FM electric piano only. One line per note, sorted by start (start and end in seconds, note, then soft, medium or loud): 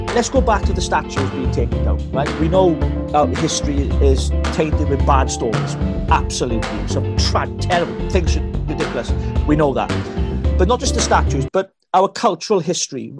0.00 0.23 G3 medium
0.00 0.23 A#3 medium
0.00 0.23 F4 medium
0.00 0.24 A4 medium
0.35 0.63 G3 medium
0.35 0.64 A#3 medium
0.35 0.64 F4 medium
0.35 0.64 C5 medium
0.77 1.14 G3 medium
0.77 1.14 A#3 medium
0.77 1.14 F4 medium
0.77 1.15 A4 medium
1.32 1.60 G3 medium
1.32 1.60 A#3 medium
1.32 1.60 F4 medium
1.32 1.60 A4 medium
1.72 2.00 F3 medium
1.72 2.00 D4 medium
1.72 2.00 E4 medium
1.72 2.00 C5 medium
2.13 2.42 F3 medium
2.13 2.42 D4 medium
2.13 2.42 E4 medium
2.13 2.42 A4 loud
2.54 2.82 F3 medium
2.54 2.82 D4 medium
2.54 2.82 E4 medium
2.54 2.82 C5 loud
2.95 3.32 F3 medium
2.95 3.32 D4 medium
2.95 3.33 E4 medium
2.95 3.33 C5 medium
3.50 3.78 F3 medium
3.50 3.78 D4 medium
3.50 3.78 E4 medium
3.50 3.78 C5 medium
3.90 4.18 F3 medium
3.90 4.19 D4 medium
3.90 4.19 E4 medium
3.90 4.19 C5 medium
4.32 4.60 F3 medium
4.32 4.60 D4 medium
4.32 4.60 E4 medium
4.32 4.60 C5 medium
4.72 5.00 F3 medium
4.72 5.00 D4 medium
4.72 5.00 E4 medium
4.72 5.00 C5 medium
4.72 4.98 B5 medium
5.00 5.25 A5 medium
5.14 5.51 F3 medium
5.14 5.51 D4 medium
5.14 5.51 E4 medium
5.14 5.51 A4 medium
5.27 5.52 G5 medium
5.54 5.79 F5 medium
5.67 5.96 F3 medium
5.67 5.96 D4 medium
5.67 5.96 E4 medium
5.67 5.96 A4 medium
5.81 6.06 E5 medium
6.08 6.36 G3 medium
6.08 6.36 A#3 medium
6.08 6.36 F4 medium
6.08 6.37 A4 medium
6.49 6.78 G3 medium
6.49 6.78 A#3 medium
6.49 6.78 F4 medium
6.49 6.78 C5 medium
6.90 7.18 G3 medium
6.90 7.18 A#3 medium
6.90 7.18 F4 medium
6.90 7.19 A4 medium
7.32 7.69 G3 medium
7.32 7.69 A#3 medium
7.32 7.69 F4 medium
7.32 7.69 A4 medium
7.86 8.14 G3 medium
7.86 8.14 A#3 medium
7.86 8.15 F4 medium
7.86 8.15 A4 medium
8.27 8.55 G3 medium
8.27 8.55 A#3 medium
8.27 8.55 F4 medium
8.27 8.55 A4 medium
8.68 8.96 G3 medium
8.68 8.96 A#3 medium
8.68 8.96 F4 medium
8.68 8.97 G4 medium
9.08 9.36 G3 medium
9.08 9.37 A#3 medium
9.08 9.37 F4 medium
9.08 9.37 A4 medium
9.50 9.87 G3 medium
9.50 9.87 A#3 medium
9.50 9.87 F4 medium
9.50 9.87 C5 medium
10.04 10.33 G3 medium
10.04 10.33 A#3 medium
10.04 10.33 F4 medium
10.04 10.33 G4 medium
10.44 10.73 F3 medium
10.44 10.73 D4 medium
10.44 10.73 E4 medium
10.44 10.73 C5 medium
10.86 11.14 F3 medium
10.86 11.15 D4 medium
10.86 11.15 E4 medium
10.86 11.15 D5 medium
11.26 11.48 F3 medium
11.26 11.48 D4 medium
11.26 11.48 E4 medium
11.26 11.48 G4 medium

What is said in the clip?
Let's go back to the statues being taken down. Right, we know our history is tainted with bad stories. Absolutely, some tra- terrible things, ridiculous. We know that, but not just the statues, but our cultural history.